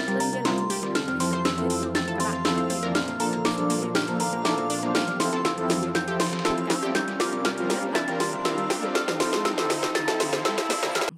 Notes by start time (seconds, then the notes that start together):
Already playing: C3 G3 D4 F4 A#4 F5 A6, riser
0.08 G3 C4 F4 A#4, snare, closed hi-hat
0.20 G3 A#5, closed hi-hat, open hi-hat
0.33 G3, closed hi-hat
0.45 G3 C4 E4 F4 A#4 C6, snare, closed hi-hat
0.58 G3, closed hi-hat
0.70 G4, closed hi-hat, open hi-hat
0.83 G3 C4 F4 D5, snare, closed hi-hat
0.95 F2 E3 F3 G4 A4 F6, snare, closed hi-hat
1.08 C4, snare, closed hi-hat
1.20 F3 C4 E4 A4 C6, snare, closed hi-hat, open hi-hat
1.33 C5, snare
1.45 C4 E6, snare, closed hi-hat
1.58 F3 C4 E4 A4, closed hi-hat
1.70 closed hi-hat, open hi-hat
1.83 C4, closed hi-hat
1.95 C4 A6, snare, closed hi-hat
2.08 F3 C4 E4 A4, closed hi-hat
2.20 C4 C6, closed hi-hat, open hi-hat
2.33 C4, snare
2.45 F3 C4 E4 A4 C5 E6, snare, closed hi-hat
2.57 C4, closed hi-hat
2.70 C4, closed hi-hat, open hi-hat
2.83 F3 C4 E4 A#4 D5, snare, closed hi-hat
2.95 A#2 F3 A#3 D4 C5 F6, snare, closed hi-hat
3.08 A#3, snare, closed hi-hat
3.20 F3 A#3 D4 A4 A#5, closed hi-hat, open hi-hat
3.33 A#3, closed hi-hat
3.45 A#3 D6, snare, closed hi-hat
3.58 F3 A#3 D4 A4, closed hi-hat
3.70 A#3, closed hi-hat, open hi-hat
3.83 A#3, closed hi-hat
3.95 G4 F6, snare, closed hi-hat
4.08 F3 A#3 D4 A4, snare, closed hi-hat
4.20 A#3 A#5, closed hi-hat, open hi-hat
4.33 A#3, closed hi-hat
4.45 F3 A#3 D4 E4 A4 D6, snare, closed hi-hat
4.58 A#3, closed hi-hat
4.70 D4, closed hi-hat, open hi-hat
4.83 F3 A#3 D4 C5, snare, closed hi-hat
4.95 F2 E3 F4 G4 F6, snare, closed hi-hat
5.08 F3, snare, closed hi-hat
5.20 F3 C4 E4 A4 C6, snare, closed hi-hat, open hi-hat
5.33 A4, snare, closed hi-hat
5.45 F3 E6, snare, closed hi-hat
5.58 F3 C4 E4 A4, closed hi-hat
5.70 snare, closed hi-hat, open hi-hat
5.83 F3, closed hi-hat
5.95 F3 G6, snare, closed hi-hat
6.08 F3 C4 E4 G4 A4, closed hi-hat
6.20 F3 C6, snare, closed hi-hat, open hi-hat
6.26 snare, closed hi-hat
6.33 F3, snare, closed hi-hat
6.39 snare, closed hi-hat
6.45 F3 C4 E4 A4 E6, snare, closed hi-hat
6.58 F3, closed hi-hat
6.70 F3, snare, closed hi-hat, open hi-hat
6.83 F3 C4 E4 G4 D5, snare, closed hi-hat
6.95 C3 G3 D4 F4 A#4 G6, snare, closed hi-hat
7.08 G3, snare, closed hi-hat
7.20 G3 C4 F4 A#4 D6, snare, closed hi-hat, open hi-hat
7.33 G3, closed hi-hat
7.45 G3 F6, snare, closed hi-hat
7.58 G3 C4 F4 A#4, closed hi-hat
7.70 G3, snare, closed hi-hat, open hi-hat
7.83 G3
7.95 E4 A6, snare, closed hi-hat
8.08 G3 C4 F4 A#4, snare, closed hi-hat
8.20 G3 C6, snare, closed hi-hat, open hi-hat
8.33 G3, closed hi-hat
8.45 G3 C4 E4 F4 A#4 E6, snare, closed hi-hat
8.58 G3, closed hi-hat
8.70 G4, snare, closed hi-hat, open hi-hat
8.83 G3 C4 F4 D5, snare, closed hi-hat
8.95 F2 E3 F3 G4 A4 F6, snare, closed hi-hat
9.08 C4, snare, closed hi-hat
9.20 F3 C4 E4 A4 C6, snare, closed hi-hat, open hi-hat
9.33 C5, snare, closed hi-hat
9.45 C4 E6, snare, closed hi-hat
9.58 F3 C4 E4 A4, snare, closed hi-hat
9.70 snare, closed hi-hat, open hi-hat
9.83 C4, snare, closed hi-hat
9.95 C4 A6, snare, closed hi-hat
10.08 F3 C4 E4 A4, snare, closed hi-hat
10.20 C4 C6, snare, closed hi-hat, open hi-hat
10.33 C4, snare, closed hi-hat
10.45 F3 C4 E4 A4 C5 E6, snare, closed hi-hat
10.58 C4, snare, closed hi-hat
10.70 C4, snare, closed hi-hat, open hi-hat
10.83 F3 C4 E4 A#4 D5, snare
10.95 A#2 F3 A#3 D4 C5 F6, snare, closed hi-hat
11.01 snare